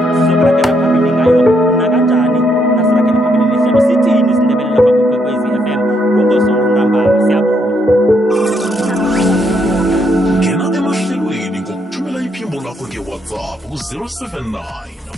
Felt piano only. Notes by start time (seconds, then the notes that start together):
0.43 C#5
1.26 B4
1.46 A4
3.74 C#5
4.78 B4
7.05 C#5
7.88 B4
8.08 A4